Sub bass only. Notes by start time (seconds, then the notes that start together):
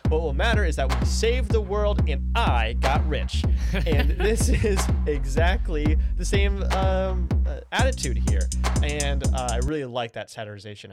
0.05 B1
0.78 B1
1.50 B1
2.71 B1
3.33 D2
3.44 A1
4.65 B1
5.13 F#1
6.58 B1
7.79 B1
8.52 B1
9.24 B1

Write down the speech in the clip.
What will matter is that we saved the world and I got rich. and this is exactly the same um, uh, attitude here. And uh, I really like that satirization.